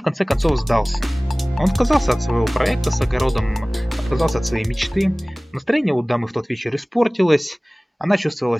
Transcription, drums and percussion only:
0.31 kick loud
0.31 closed hi-hat medium
0.31 low woodblock medium
0.40 tambourine soft
0.49 kick medium
0.58 low woodblock medium
0.67 closed hi-hat medium
0.85 tambourine soft
0.94 low woodblock medium
1.03 snare loud
1.03 closed hi-hat medium
1.30 tambourine soft
1.30 low woodblock medium
1.39 closed hi-hat medium
1.57 low woodblock medium
1.67 closed hi-hat soft
1.75 kick loud
1.75 closed hi-hat medium
1.85 tambourine soft
1.93 kick medium
1.93 snare medium
1.93 low woodblock medium
2.12 closed hi-hat medium
2.30 low woodblock medium
2.48 snare loud
2.48 closed hi-hat medium
2.57 low woodblock medium
2.66 tambourine medium
2.84 closed hi-hat medium
2.93 low woodblock medium
3.02 kick medium
3.02 closed hi-hat soft
3.20 kick loud
3.20 closed hi-hat medium
3.29 tambourine soft
3.38 kick medium
3.56 closed hi-hat medium
3.56 low woodblock medium
3.74 tambourine soft
3.92 snare loud
3.92 closed hi-hat medium
3.92 low woodblock medium
4.19 tambourine soft
4.28 closed hi-hat medium
4.28 low woodblock medium
4.46 closed hi-hat soft
4.56 low woodblock medium
4.64 kick loud
4.64 closed hi-hat medium
4.74 tambourine soft
4.83 kick medium
4.83 snare medium
4.92 low woodblock soft
5.01 closed hi-hat medium
5.19 closed hi-hat soft
5.19 tambourine soft
5.28 low woodblock medium
5.37 snare loud
5.37 closed hi-hat medium
5.55 tambourine medium
5.55 low woodblock medium
5.73 closed hi-hat medium
5.91 kick medium
5.91 closed hi-hat soft
5.91 low woodblock medium

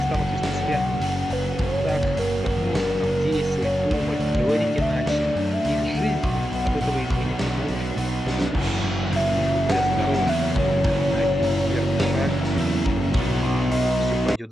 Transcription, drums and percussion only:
0.14 kick medium
0.14 open hi-hat medium
0.43 snare loud
0.43 open hi-hat medium
0.72 open hi-hat medium
1.01 open hi-hat medium
1.30 open hi-hat medium
1.59 kick loud
1.59 open hi-hat medium
1.88 open hi-hat medium
2.03 kick medium
2.17 open hi-hat medium
2.46 kick medium
2.46 open hi-hat medium
2.75 snare loud
2.75 open hi-hat medium
3.04 open hi-hat medium
3.33 open hi-hat medium
3.62 open hi-hat soft
3.91 kick loud
3.91 open hi-hat medium
4.21 open hi-hat soft
4.35 kick medium
4.49 open hi-hat medium
4.78 kick medium
4.78 open hi-hat soft
5.07 snare loud
5.07 open hi-hat medium
5.37 open hi-hat medium
5.65 open hi-hat medium
5.95 open hi-hat soft
6.24 kick loud
6.24 open hi-hat medium
6.53 open hi-hat medium
6.67 kick medium
6.81 open hi-hat medium
7.11 kick medium
7.11 open hi-hat medium
7.39 snare medium
7.39 open hi-hat medium
7.68 open hi-hat medium
7.98 open hi-hat medium
8.27 snare medium
8.41 snare medium
8.55 kick loud
8.55 crash loud
9.13 open hi-hat medium
9.69 snare loud
9.69 open hi-hat medium
10.13 snare soft
10.27 open hi-hat medium
10.56 kick medium
10.84 kick loud
10.84 open hi-hat medium
11.43 open hi-hat medium
12.00 snare loud
12.00 open hi-hat medium
12.44 snare soft
12.58 open hi-hat medium
12.86 kick medium
13.14 kick loud
13.14 open hi-hat medium
13.72 open hi-hat medium
14.28 snare loud
14.28 open hi-hat medium

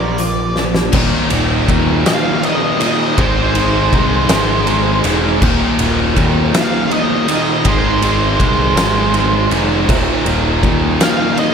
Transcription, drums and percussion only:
0.18 closed hi-hat medium
0.56 snare medium
0.74 snare medium
0.93 kick loud
0.93 crash loud
1.30 ride medium
1.68 kick medium
1.68 ride medium
2.06 snare loud
2.06 ride medium
2.43 ride medium
2.81 ride medium
3.18 kick loud
3.18 ride medium
3.55 ride medium
3.93 kick medium
3.93 ride medium
4.29 snare loud
4.29 ride medium
4.67 ride medium
5.04 ride medium
5.42 kick loud
5.42 crash loud
5.79 ride medium
6.16 kick medium
6.16 ride medium
6.54 snare loud
6.54 ride loud
6.91 ride medium
7.28 ride medium
7.65 kick loud
7.65 ride loud
8.02 ride medium
8.40 kick medium
8.40 ride medium
8.77 snare loud
8.77 ride loud
9.14 ride medium
9.51 ride medium
9.89 kick loud
9.89 crash medium
10.26 ride medium
10.63 kick medium
10.63 ride medium
11.01 snare loud
11.01 ride medium
11.37 ride medium

